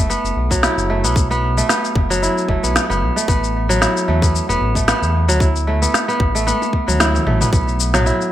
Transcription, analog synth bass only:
Already playing: F#1
0.24 F#1
0.36 B1
0.78 F#1
1.04 B1
1.96 F#1
2.49 F#1
2.64 B1
2.90 F#1
3.02 B1
3.28 A1
4.08 E2
4.49 E1
4.61 A1
5.02 E2
5.29 D2
6.20 A1
6.88 D2
7.27 A1
7.53 B1

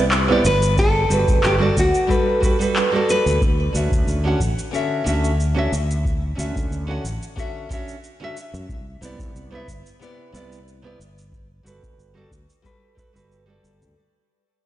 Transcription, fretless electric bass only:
Already playing: C2
0.45 G1
1.10 G1
1.28 G1
1.44 G1
1.77 D2
3.26 D2
3.42 D2
3.75 D2
3.92 D2
4.07 D2
4.40 A1
5.06 D2
5.72 D2
6.38 D2
6.56 D2
6.71 D2
7.04 A1
8.54 F#2
8.69 C2
9.02 C2
9.19 C2
9.35 C2
9.68 G1
10.33 C2
10.99 G1
11.65 G1
11.83 G1
11.98 G1
12.31 D2
13.15 G1
13.64 G1
13.82 D2

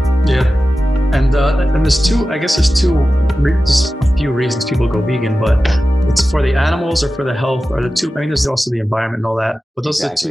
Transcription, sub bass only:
0.04 C2
0.40 C2
0.77 G1
2.57 C2
2.93 C2
3.66 C2
4.02 C2
5.46 C2
5.82 C2
6.19 C2
6.55 D#2
8.36 C2

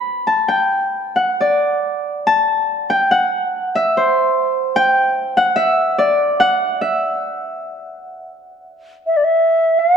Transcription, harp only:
Already playing: B5
0.27 A5
0.48 G5
1.16 F#5
1.41 D5
2.27 A5
2.90 G5
3.11 F#5
3.75 E5
3.97 C5
4.76 G5
5.37 F#5
5.56 E5
5.98 D5
6.40 F#5
6.81 E5

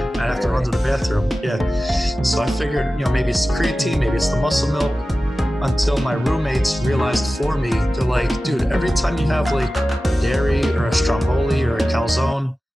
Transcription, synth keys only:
0.00 C4 F4 G#4
0.29 C4 F4 A#4
0.73 C4 F4 A4
1.60 C4 F4 A4
2.33 C4 F4 A4
3.06 C#4 F#4 A#4
3.49 C#4 F#4 G#4
4.08 C#4 F#4 A#4
5.39 C4 D#4 G#4
6.26 C4 D#4 G#4
6.99 C4 D#4 G#4
7.72 C4 F4 A#4
8.16 C4 F4 A#4
8.74 C4 F4 A#4
10.05 D#4 F#4 A#4
10.92 D#4 F#4 A#4
11.07 D#4 F#4 C#5

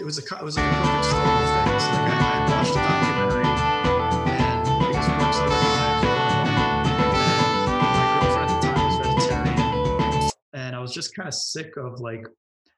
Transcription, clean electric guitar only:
0.57 F#4
0.85 A4
0.98 B4
1.26 A4
1.39 A4
1.66 B4
1.80 A4
2.08 F#4
2.22 A4
2.49 A4
2.62 B4
2.76 G4
3.03 muted clean electric guitar stroke
3.16 B4
3.44 A4
3.58 A4
3.85 B4
3.99 A4
4.26 G4
4.40 A4
4.68 A4
4.81 B4
4.94 F#4
5.22 A4
5.35 B4
5.62 A4
5.76 A4
6.03 B4
6.16 A4
6.44 F#4
6.57 A4
6.85 A4
6.99 B4
7.13 G4
7.40 A4
7.54 B4
7.81 A4
7.95 A4
8.22 B4
8.36 A4
8.63 G4
8.77 A4
9.04 A4
9.18 B4
9.32 F#4
9.59 A4
9.72 B4
10.00 A4
10.12 A4

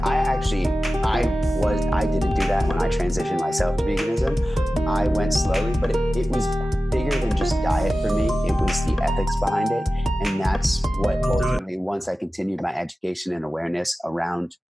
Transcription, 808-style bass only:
Already playing: D#1
0.45 D#1
0.65 D#1
1.04 D#1
1.23 D#1
1.43 D#1
1.63 D#1
1.92 D#1
2.22 D#1
2.61 D#1
3.59 D#1
3.78 D#1
4.18 D#1
4.37 D#1
4.57 D#1
4.76 D#1
5.06 D#1
5.35 D#1
5.74 D#1
6.72 D#1
6.92 D#1
7.31 D#1
7.51 D#1
7.70 D#1
7.90 D#1
8.20 D#1
8.49 D#1
8.88 D#1
9.86 D#1
10.06 D#1
10.45 D#1
10.65 D#1
10.84 D#1
11.04 D#1
11.33 D#1

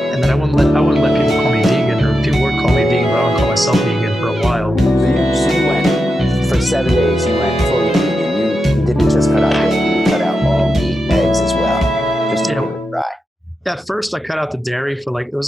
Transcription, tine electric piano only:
Already playing: E3 B3 F#4 G#4 B4
0.53 A3 D4
0.59 E4 F#4
0.65 D5
2.64 E3 B3
2.70 F#4 G#4
2.75 C#5
4.75 G3 C4
4.80 B3 E4
4.84 F#4 D5
6.85 E3 B3
6.91 F#4 G#4
6.97 B4
8.96 A3 D4
9.01 E4 F#4
9.07 D5
11.07 B2 B3
11.12 E4 A4
11.18 C#5

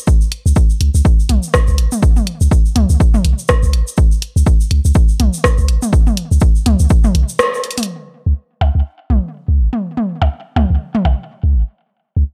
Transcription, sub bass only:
0.46 C#2
0.81 C#2
0.94 C#2
1.29 B1
1.68 C#2
1.78 G#1
2.41 C#2
2.76 C#2
2.90 C#2
3.25 B1
3.63 C#2
3.73 G#1
4.36 C#2
4.71 C#2
4.85 C#2
5.20 B1
5.58 C#2
5.69 G#1
6.31 C#2
6.66 C#2
6.80 C#2
7.15 B1
8.26 C#2
8.61 C#2
8.75 C#2
9.10 B1
9.48 C#2
9.59 G#1
10.22 C#2
10.56 C#2
10.70 C#2
11.05 B1
11.43 C#2
11.54 G#1
12.16 C#2

